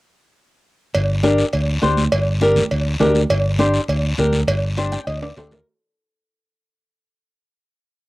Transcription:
0.94 fingered electric bass G1, cowbell, high conga, long guiro
1.23 nylon-string guitar D4 G4 A#4, high conga, short guiro
1.38 short guiro
1.53 fingered electric bass D2, cowbell, long guiro
1.68 high conga
1.82 fingered electric bass D2, nylon-string guitar D4 G4 C5, high conga, short guiro
1.97 high conga, short guiro
2.12 fingered electric bass G1, cowbell, high conga, long guiro
2.41 nylon-string guitar D4 G4 A#4, high conga, short guiro
2.56 high conga, low conga, short guiro
2.71 fingered electric bass D2, cowbell, long guiro
2.86 high conga
3.00 fingered electric bass D2, nylon-string guitar D4 G4 A#4, high conga, low conga, low timbale, short guiro
3.15 high conga, short guiro
3.30 fingered electric bass G1, cowbell, long guiro
3.59 nylon-string guitar D4 G4 C5, high conga, short guiro
3.74 short guiro
3.88 fingered electric bass D2, cowbell, long guiro
4.03 high conga
4.18 fingered electric bass D2, nylon-string guitar D4 G4 A#4, high conga, short guiro
4.33 high conga, short guiro
4.48 fingered electric bass G1, cowbell, high conga, long guiro
4.77 nylon-string guitar D4 G4 C5, high conga, short guiro
4.92 nylon-string guitar G5, high conga, short guiro
5.07 fingered electric bass D2, nylon-string guitar D#5, cowbell, long guiro
5.22 nylon-string guitar D5, high timbale
5.37 fingered electric bass D2, nylon-string guitar D4 G4 A4 C5, low timbale, short guiro
5.51 nylon-string guitar A#4, low conga, low timbale, short guiro

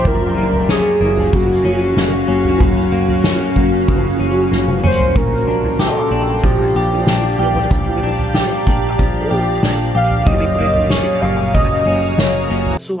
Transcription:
Already playing: clean electric guitar F3 D4 G4
0.05 picked electric bass F#1, clean electric guitar F#2, ambient pad C#4 F#4 F5, soft synth lead A#4, kick, floor tom
0.37 picked electric bass F#1, clean electric guitar A#3
0.53 floor tom
0.69 clean electric guitar C#4, soft synth lead G#4, snare
1.00 picked electric bass F#1, clean electric guitar A#3
1.17 floor tom
1.33 picked electric bass F#1, clean electric guitar C#3, soft synth lead F#4, kick, floor tom
1.65 picked electric bass F#1, clean electric guitar C#4
1.96 picked electric bass F#1, clean electric guitar A#3, snare
2.28 picked electric bass F#1, clean electric guitar C#4
2.45 floor tom
2.60 picked electric bass F#1, clean electric guitar F#2, kick, floor tom
2.92 picked electric bass F#1, clean electric guitar A#3
3.08 floor tom
3.24 clean electric guitar C#4, snare
3.56 picked electric bass F#1, clean electric guitar A#3, kick
3.88 picked electric bass F#1, clean electric guitar C#3, kick, floor tom
4.19 picked electric bass F#1, clean electric guitar C#4
4.51 picked electric bass F#1, clean electric guitar A#3, snare
4.68 high tom
4.83 picked electric bass F#1, clean electric guitar C#4, soft synth lead C5, mid tom
5.00 floor tom
5.15 picked electric bass A#1, clean electric guitar A#2, ambient pad G4 D5 F5, soft synth lead A#4, kick, floor tom
5.47 picked electric bass A#1, clean electric guitar D4
5.63 floor tom
5.79 clean electric guitar G4, soft synth lead A4, vibraphone G5, snare
6.01 vibraphone C6
6.11 picked electric bass A#1, clean electric guitar D4
6.43 picked electric bass A#1, clean electric guitar F3, soft synth lead G4, kick, floor tom
6.75 picked electric bass A#1, clean electric guitar G4
7.06 picked electric bass A#1, clean electric guitar D4, snare
7.39 picked electric bass A#1, clean electric guitar G4
7.55 floor tom
7.71 picked electric bass A#1, clean electric guitar A#2, kick, floor tom
8.03 picked electric bass A#1, clean electric guitar D4
8.19 floor tom
8.34 clean electric guitar G4, vibraphone F5, snare
8.57 vibraphone A#5
8.67 picked electric bass A#1, clean electric guitar D4, kick
8.98 picked electric bass A#1, clean electric guitar F3, kick, floor tom
9.31 picked electric bass A#1, clean electric guitar G4
9.63 picked electric bass A#1, clean electric guitar D4, snare
9.95 picked electric bass A#1, clean electric guitar G4, soft synth lead F5
10.11 floor tom
10.26 picked electric bass F#1, clean electric guitar F#2, ambient pad F#4 C#5 A#5, vibraphone C#5, soft synth lead D#5, kick, floor tom
10.58 picked electric bass F#1, clean electric guitar A#3
10.74 floor tom
10.90 clean electric guitar C#4, soft synth lead C#5, snare
11.22 picked electric bass F#1, clean electric guitar A#3, soft synth lead F5
11.54 picked electric bass F#1, clean electric guitar C#3, soft synth lead D#5, kick, floor tom
11.86 picked electric bass F#1, clean electric guitar C#4
12.18 picked electric bass F#1, clean electric guitar A#3, soft synth lead C#5, snare
12.50 picked electric bass F#1, clean electric guitar C#4
12.66 floor tom

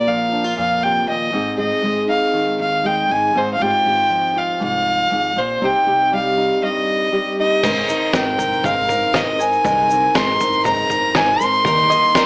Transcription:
Already playing: upright bass A#1, steel-string acoustic guitar A#2 A#3 F4 A#4
0.07 steel-string acoustic guitar F3, fiddle F5
0.32 steel-string acoustic guitar D4
0.44 steel-string acoustic guitar F4
0.57 upright bass F2, steel-string acoustic guitar A#2, fiddle F5
0.83 steel-string acoustic guitar C3, fiddle G5
1.08 upright bass D#2, steel-string acoustic guitar A#2, fiddle D#5
1.32 upright bass G#1, steel-string acoustic guitar G#2 C4 D#4 G#4
1.57 upright bass G#1, steel-string acoustic guitar G#4, fiddle D#5
1.82 upright bass G#1, steel-string acoustic guitar G#3
2.09 steel-string acoustic guitar D#4, fiddle F5
2.33 steel-string acoustic guitar D#3
2.60 upright bass D#2, fiddle F5
2.84 steel-string acoustic guitar G#3 G#4, fiddle G5
3.09 upright bass G#1, steel-string acoustic guitar D#4, fiddle G#5
3.34 upright bass G#1, steel-string acoustic guitar G#2 C4 D#4 G#4, fiddle C5
3.54 fiddle F5
3.59 upright bass G#1, steel-string acoustic guitar G#2 C4 F4 G4, fiddle G5
3.85 upright bass G#1, steel-string acoustic guitar G4
4.10 steel-string acoustic guitar F3
4.36 steel-string acoustic guitar F4, fiddle F5
4.60 upright bass C2, steel-string acoustic guitar G#2, fiddle F5
5.11 upright bass G#1, steel-string acoustic guitar G#2
5.36 upright bass A#1, steel-string acoustic guitar A#2, fiddle C5
5.62 upright bass C2, steel-string acoustic guitar C3 C4 D#4 G4, fiddle G5
5.87 upright bass C2, steel-string acoustic guitar G4
6.12 steel-string acoustic guitar G3, fiddle F5
6.37 steel-string acoustic guitar D#4
6.62 steel-string acoustic guitar G2, fiddle D#5
7.12 steel-string acoustic guitar G3 G4
7.40 steel-string acoustic guitar D#4, fiddle D#5
7.63 upright bass G#1, twelve-string acoustic guitar G#3 C4 D#4 A#4, kick, floor tom, crash, shaker
7.88 twelve-string acoustic guitar C4 D#4 A#4, shaker
8.13 upright bass G#1, twelve-string acoustic guitar G#3 C4 D#4 A#4, fiddle G5, kick, snare, shaker
8.38 twelve-string acoustic guitar C4 D#4 A#4, floor tom, shaker
8.53 shaker
8.63 upright bass G#1, twelve-string acoustic guitar G#3 C4 D#4 A#4, fiddle F5, kick, floor tom, shaker
8.88 twelve-string acoustic guitar C4 D#4 A#4, floor tom, shaker
9.13 upright bass G#2, twelve-string acoustic guitar G#3 C4 D#4 A#4, fiddle D#5, kick, snare, shaker
9.39 twelve-string acoustic guitar C4 D#4 A#4, fiddle G#5, shaker
9.53 shaker
9.64 upright bass C2, twelve-string acoustic guitar G#3 C4 D#4 A#4, kick, floor tom, shaker
9.89 twelve-string acoustic guitar C4 D#4 A#4, shaker
10.14 upright bass G#1, twelve-string acoustic guitar G#3 C4 D#4 A#4, fiddle C6, kick, snare, shaker
10.40 twelve-string acoustic guitar C4 D#4 A#4, floor tom, shaker
10.52 shaker
10.65 upright bass G#2, twelve-string acoustic guitar G#3 C4 D#4 A#4, fiddle A#5, kick, floor tom, shaker
10.90 twelve-string acoustic guitar C4 D#4 A#4, floor tom, shaker
11.15 upright bass G#1, twelve-string acoustic guitar G#3 C4 D#4 A#4, fiddle G#5, kick, snare, shaker
11.40 upright bass G#1, twelve-string acoustic guitar C4 D#4 A#4, fiddle C6, shaker
11.54 shaker
11.64 felt piano D#2 D#3 G3 A#3 D#4 A#4, upright bass D#2, twelve-string acoustic guitar D#3 G3 A#3 D#4 A#4, five-string banjo A#4, kick, floor tom, shaker
11.90 twelve-string acoustic guitar A#3 D#4 A#4, five-string banjo D#5, shaker
12.15 upright bass D#2, twelve-string acoustic guitar D#3 G3 A#3 D#4 A#4, five-string banjo A#4, kick, snare, shaker

